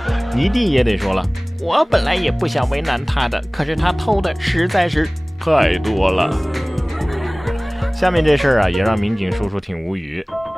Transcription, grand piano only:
0.05 A#3 A#4
0.09 C#5 F5
1.90 A#3 A#4
1.94 C#5 F5
3.75 D#3 D#4
3.79 F4 F#4
5.59 D#3 D#4
5.63 F4 F#4
7.00 D#3 D#4 F4 F#4
7.44 A#3 A#4
7.48 C#5 F5
9.28 A#3 A#4
9.32 C#5 F5

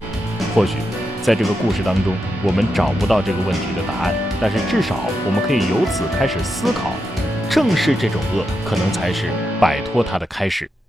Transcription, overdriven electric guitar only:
Already playing: E3 A3 C#4 A4
0.13 E3 A3 C#4 A4
0.40 E3 A3 C#4 A4
0.91 B2 F#3 B3 D4 F#4
1.30 B3 D4 F#4
1.69 F#3 B3 D4 F#4
1.95 F#3 B3 D4 F#4
2.21 F#3 B3 D4 F#4
2.47 F#3 B3 D4 F#4
3.00 G2 D3 G3 B3 D4 G4
3.39 G3 B3 D4 G4
3.78 G3 B3 D4 G4
4.05 G3 B3 D4 G4
4.31 G3 B3 D4 G4
4.56 G3 B3 D4 G4
5.09 B2 F#3 B3 D4 F#4
5.48 B3 D4 F#4
5.87 F#3 B3 D4 F#4
6.13 F#3 B3 D4 F#4
6.39 F#3 B3 D4 F#4
6.65 F#3 B3 D4 F#4
7.18 A2 E3 A3 C#4 A4
7.56 A3 C#4 A4
7.95 E3 A3 C#4 A4
8.22 E3 A3 C#4 A4
8.47 E3 A3 C#4 A4
8.73 E3 A3 C#4 A4
9.25 A2 E3 A3 C#4 A4
9.64 A3 C#4 A4
10.03 E3 A3 C#4 A4

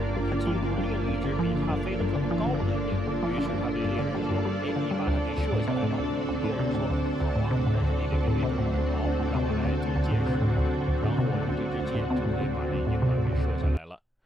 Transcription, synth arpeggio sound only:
0.17 G2
0.32 D3
0.47 F3
0.62 D3
0.78 G2
1.08 G2
1.24 D3
1.39 F3
1.54 D3
1.70 G2
2.00 G2
2.15 D3
2.31 F3
2.46 D3
2.62 G2
2.92 G2
3.07 D3
3.23 F3
3.38 D3
3.53 G2
3.84 G2
3.99 D3
4.15 G3
4.30 G2
4.45 G3
4.76 D3
4.91 G3
5.07 D2
5.37 D2
5.52 A2
5.68 C3
5.83 A2
5.98 D2
6.29 D2
6.44 A2
6.59 C3
6.75 A2
6.90 D2
7.20 D2
7.36 A2
7.51 C3
7.66 A2
7.82 D2
8.12 D2
8.28 A2
8.43 C3
8.58 A2
8.73 D2
9.04 D2
9.19 A2
9.35 C3
9.50 A2
9.65 D2
9.96 D2
10.11 A2
10.26 C3
10.42 A2
10.57 D2
10.88 D2
11.03 A2
11.18 C3
11.34 A2
11.49 D2
11.80 D2
11.95 A2
12.10 C3
12.25 A2
12.41 D2
12.71 D2
12.87 A2
13.02 C3
13.17 A2
13.33 D2
13.63 D2

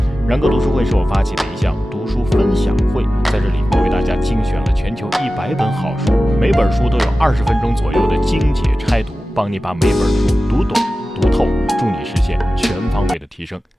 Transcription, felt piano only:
Already playing: G#3 A#3 C#4 F4 A#4
0.43 F#3 A3 C#4 E4
0.48 A4
2.31 F#3 G#3 A#3 D#4 G#4
2.39 B3
3.71 F3 A#3 C#4
3.75 F#3 D#4 A#4
6.05 G#3 A#3 C#4
6.09 F4 A#4
7.94 F#3 A3 C#4 E4 G#4
8.03 A4
9.81 F#3 G#3 B3 D#4 G#4
11.21 F#3 A#3 C#4
11.25 D#4 A#4

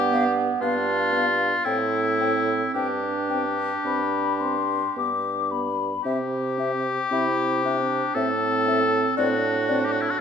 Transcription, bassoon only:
Already playing: G2
0.61 G2
1.66 A2
2.74 G2
3.85 G2
4.97 G2
6.05 C3
7.12 C3
8.16 A2
9.18 A2

